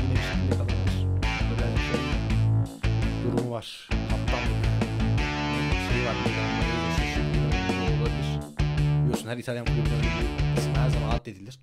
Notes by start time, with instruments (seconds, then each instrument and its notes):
Already playing: fingered electric bass F#1
0.00 distorted electric guitar F#2
0.15 fingered electric bass F#1, distorted electric guitar F#2, kick, open hi-hat
0.33 fingered electric bass F#1, distorted electric guitar F#2, kick
0.51 snare, open hi-hat
0.69 fingered electric bass F#1, distorted electric guitar F#2, kick
0.87 fingered electric bass F#1, distorted electric guitar F#2, kick, open hi-hat
1.22 fingered electric bass A1, distorted electric guitar A2, kick, open hi-hat
1.41 fingered electric bass A1, distorted electric guitar A2, kick
1.58 fingered electric bass A1, distorted electric guitar A2, kick, open hi-hat
1.77 fingered electric bass D2, distorted electric guitar D3, kick
1.94 snare, open hi-hat
2.12 fingered electric bass A1, distorted electric guitar A2, kick
2.30 fingered electric bass A1, distorted electric guitar A2, kick, open hi-hat
2.66 open hi-hat
2.84 fingered electric bass A1, distorted electric guitar A2, kick
3.02 fingered electric bass A1, distorted electric guitar A2, kick, open hi-hat
3.37 snare, open hi-hat
3.74 open hi-hat
3.91 fingered electric bass A1, distorted electric guitar A2, kick
4.09 fingered electric bass A1, distorted electric guitar A2, kick, open hi-hat
4.28 fingered electric bass B1, distorted electric guitar B2, kick
4.46 fingered electric bass A1, distorted electric guitar A2, kick, open hi-hat
4.63 fingered electric bass A1, distorted electric guitar A2, kick, snare
4.81 fingered electric bass A1, distorted electric guitar A2, snare, open hi-hat
4.99 fingered electric bass A1, distorted electric guitar A2, kick
5.18 fingered electric bass D2, distorted electric guitar D3, kick, open hi-hat
5.53 open hi-hat
5.72 fingered electric bass F#2, distorted electric guitar F#3, kick
5.89 fingered electric bass B1, distorted electric guitar B2, kick, open hi-hat
6.26 fingered electric bass A1, distorted electric guitar A2, snare, open hi-hat
6.61 fingered electric bass E2, distorted electric guitar E3, kick, open hi-hat
6.97 fingered electric bass D2, distorted electric guitar D3, kick, open hi-hat
7.16 fingered electric bass D2, distorted electric guitar D3, kick
7.33 fingered electric bass D2, distorted electric guitar D3, kick, open hi-hat
7.52 fingered electric bass F#2, distorted electric guitar F#3, kick
7.69 snare, open hi-hat
7.88 fingered electric bass D2, distorted electric guitar D3, kick
8.05 fingered electric bass D2, distorted electric guitar D3, kick, open hi-hat
8.41 open hi-hat
8.60 fingered electric bass D2, distorted electric guitar D3, kick
8.78 fingered electric bass D2, distorted electric guitar D3, kick, open hi-hat
9.14 snare, open hi-hat
9.50 open hi-hat
9.67 fingered electric bass D2, distorted electric guitar D3, kick
9.85 fingered electric bass D2, distorted electric guitar D3, kick, open hi-hat
10.03 fingered electric bass E2, distorted electric guitar E3, kick
10.20 fingered electric bass D2, distorted electric guitar D3, kick, open hi-hat
10.38 fingered electric bass D2, distorted electric guitar D3, kick
10.56 fingered electric bass D2, distorted electric guitar D3, snare, open hi-hat
10.75 fingered electric bass D2, distorted electric guitar D3, kick
10.93 fingered electric bass D2, distorted electric guitar D3, kick, open hi-hat
11.11 fingered electric bass D2, distorted electric guitar D3, kick